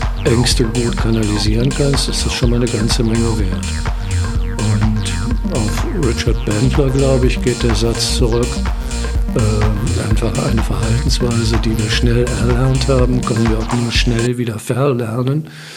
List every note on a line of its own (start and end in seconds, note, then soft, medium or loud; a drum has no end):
0.00 0.23 F1 loud
0.00 0.07 C3 medium
0.00 13.96 A#3 medium
0.00 13.96 A#4 medium
0.00 kick loud
0.00 clap loud
0.00 impact medium
0.16 0.28 G2 medium
0.27 0.37 F2 loud
0.27 0.42 F2 loud
0.27 cross-stick medium
0.27 open hi-hat medium
0.40 0.83 F1 loud
0.40 0.46 A#2 medium
0.51 0.66 F2 medium
0.51 kick loud
0.64 0.70 G#2 medium
0.64 cross-stick medium
0.75 0.90 G#2 medium
0.75 open hi-hat loud
0.88 1.19 F1 loud
0.88 0.92 F2 medium
0.88 low conga medium
0.99 1.03 C3 medium
0.99 kick loud
0.99 cross-stick medium
0.99 clap loud
1.12 1.24 G2 medium
1.23 1.55 F1 medium
1.23 1.38 F2 loud
1.23 open hi-hat medium
1.36 1.42 A#2 medium
1.36 cross-stick medium
1.47 1.54 F2 medium
1.47 kick loud
1.60 1.69 F1 medium
1.60 low conga medium
1.71 2.03 F1 loud
1.71 1.86 D#2 medium
1.71 cross-stick medium
1.71 open hi-hat loud
1.84 1.88 F2 medium
1.95 1.99 C3 medium
1.95 kick loud
1.95 clap loud
2.08 2.16 D#1 medium
2.08 2.20 G2 medium
2.08 cross-stick medium
2.19 2.29 C2 medium
2.19 2.34 F2 loud
2.19 open hi-hat loud
2.32 2.38 A#2 medium
2.43 2.53 F1 loud
2.43 2.58 F2 medium
2.43 kick loud
2.43 cross-stick medium
2.56 2.62 G#2 medium
2.67 2.82 G#2 medium
2.67 open hi-hat loud
2.80 3.11 F1 loud
2.80 2.84 F2 medium
2.80 cross-stick medium
2.80 low conga medium
2.91 2.95 C3 medium
2.91 kick loud
2.91 clap loud
3.04 3.16 G2 medium
3.15 3.47 F1 medium
3.15 3.30 F2 loud
3.15 cross-stick medium
3.15 open hi-hat loud
3.28 3.34 A#2 medium
3.39 3.46 F2 medium
3.39 kick loud
3.52 3.60 F1 loud
3.52 3.61 F1 medium
3.52 cross-stick medium
3.52 low conga medium
3.63 3.78 D#2 medium
3.63 open hi-hat loud
3.76 4.07 F1 loud
3.76 3.80 F2 medium
3.87 3.91 C3 medium
3.87 kick loud
3.87 cross-stick medium
3.87 clap loud
4.00 4.12 G2 medium
4.11 4.26 F2 loud
4.11 4.21 F2 loud
4.11 open hi-hat loud
4.24 4.67 F1 loud
4.24 4.30 A#2 medium
4.24 cross-stick medium
4.35 4.50 F2 medium
4.35 kick loud
4.48 4.54 G#2 medium
4.59 4.74 G#2 medium
4.59 cross-stick medium
4.59 open hi-hat loud
4.72 5.03 F1 loud
4.72 4.76 F2 medium
4.72 low conga medium
4.83 4.87 C3 medium
4.83 kick loud
4.83 clap loud
4.96 5.08 G2 medium
4.96 cross-stick medium
5.07 5.39 F1 medium
5.07 5.22 F2 loud
5.07 open hi-hat medium
5.20 5.26 A#2 medium
5.31 5.38 F2 medium
5.31 kick loud
5.31 cross-stick medium
5.44 5.53 F1 medium
5.44 low conga medium
5.55 5.87 F1 loud
5.55 5.62 F2 medium
5.55 open hi-hat loud
5.68 5.80 F1 medium
5.68 cross-stick medium
5.79 5.94 G#2 medium
5.79 kick loud
5.79 clap loud
5.92 6.00 D#1 medium
5.92 5.98 G2 medium
6.03 6.13 C2 medium
6.03 6.07 G2 medium
6.03 cross-stick medium
6.03 open hi-hat loud
6.16 6.20 D#2 medium
6.27 6.37 A#1 loud
6.27 6.42 A#2 medium
6.27 kick loud
6.40 6.46 C#3 medium
6.51 6.66 C#3 medium
6.51 cross-stick medium
6.51 open hi-hat loud
6.64 6.95 A#1 loud
6.64 6.68 A#2 medium
6.64 low conga medium
6.75 6.79 F3 medium
6.75 kick loud
6.75 clap loud
6.88 7.00 C3 medium
6.88 cross-stick medium
6.99 7.31 A#1 medium
6.99 7.14 A#2 loud
6.99 open hi-hat medium
7.12 7.18 D#3 medium
7.23 7.30 A#2 medium
7.23 kick loud
7.23 cross-stick medium
7.36 7.45 A#1 medium
7.36 7.44 A#1 loud
7.36 low conga medium
7.47 7.62 G#2 medium
7.47 open hi-hat loud
7.60 7.91 A#1 loud
7.60 7.64 A#2 medium
7.60 cross-stick medium
7.71 7.75 F3 medium
7.71 kick loud
7.71 clap loud
7.84 7.96 C3 medium
7.95 8.05 A#2 loud
7.95 8.10 A#2 loud
7.95 cross-stick medium
7.95 open hi-hat medium
8.08 8.51 A#1 loud
8.08 8.14 D#3 medium
8.19 8.34 A#2 medium
8.19 kick loud
8.32 8.38 C#3 medium
8.32 cross-stick medium
8.43 8.58 C#3 medium
8.43 open hi-hat loud
8.56 8.87 A#1 loud
8.56 8.60 A#2 medium
8.56 low conga medium
8.67 8.71 F3 medium
8.67 kick loud
8.67 cross-stick medium
8.67 clap loud
8.80 8.92 C3 medium
8.91 9.23 A#1 medium
8.91 9.06 A#2 loud
8.91 open hi-hat medium
9.04 9.10 D#3 medium
9.04 cross-stick medium
9.15 9.22 A#2 medium
9.15 kick loud
9.28 9.37 A#1 medium
9.28 low conga loud
9.39 9.71 A#1 loud
9.39 9.54 G#2 medium
9.39 cross-stick medium
9.39 open hi-hat loud
9.52 9.56 A#2 medium
9.63 9.67 F3 medium
9.63 kick loud
9.63 clap loud
9.76 9.84 G#1 medium
9.76 9.88 C3 medium
9.76 cross-stick medium
9.87 9.97 F2 medium
9.87 10.02 A#2 loud
9.87 open hi-hat medium
10.00 10.06 D#3 medium
10.11 10.21 A#1 loud
10.11 10.26 A#2 medium
10.11 kick loud
10.11 cross-stick medium
10.24 10.30 C#3 medium
10.35 10.50 C#3 medium
10.35 open hi-hat loud
10.48 10.79 A#1 loud
10.48 10.52 A#2 medium
10.48 cross-stick medium
10.48 low conga medium
10.59 10.63 F3 medium
10.59 kick loud
10.59 clap loud
10.72 10.84 C3 medium
10.83 11.15 A#1 medium
10.83 10.98 A#2 loud
10.83 cross-stick medium
10.83 open hi-hat medium
10.96 11.02 D#3 medium
11.07 11.14 A#2 medium
11.07 kick loud
11.20 11.29 A#1 medium
11.20 11.28 A#1 loud
11.20 cross-stick medium
11.20 low conga loud
11.31 11.46 G#2 medium
11.31 open hi-hat loud
11.44 11.75 A#1 loud
11.44 11.48 A#2 medium
11.55 11.59 F3 medium
11.55 kick loud
11.55 cross-stick medium
11.55 clap loud
11.68 11.80 C3 medium
11.79 11.94 A#2 loud
11.79 11.89 A#2 loud
11.79 open hi-hat medium
11.92 12.35 A#1 loud
11.92 11.98 D#3 medium
11.92 cross-stick medium
12.03 12.18 A#2 medium
12.03 kick loud
12.16 12.22 C#3 medium
12.27 12.42 C#3 medium
12.27 cross-stick medium
12.27 open hi-hat loud
12.40 12.70 A#1 loud
12.40 12.44 A#2 medium
12.40 low conga medium
12.51 12.55 F3 medium
12.51 kick loud
12.51 clap loud
12.64 12.76 C3 medium
12.64 cross-stick medium
12.75 13.07 A#1 medium
12.75 12.90 A#2 loud
12.75 open hi-hat medium
12.88 12.94 D#3 medium
12.99 13.06 A#2 medium
12.99 kick loud
12.99 cross-stick medium
13.12 13.21 A#1 medium
13.12 low conga medium
13.23 13.30 A#2 medium
13.23 open hi-hat loud
13.23 low conga medium
13.36 13.45 A#2 loud
13.36 cross-stick medium
13.47 kick loud
13.47 clap loud
13.60 13.68 F1 loud
13.60 13.66 A#3 medium
13.60 clap soft
13.71 13.86 C#3 medium
13.71 clap medium
13.71 open hi-hat medium
13.84 13.90 A#2 medium
13.95 14.05 F1 loud
13.95 14.10 F2 medium
13.95 14.27 F3 medium
13.95 14.27 F4 medium
13.95 kick loud
13.95 crash medium
14.08 14.14 G#2 medium
14.19 14.27 G#2 medium
14.19 cross-stick medium
14.19 open hi-hat loud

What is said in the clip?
Ängste gut kanalisieren kannst, ist das schon mal eine ganze Menge wert. Und auf Richard Bandler, glaube ich, geht der Satz zurück. Äh, einfach eine Verhaltensweise, die wir schnell erlernt haben, können wir auch nur schnell wieder verlernen,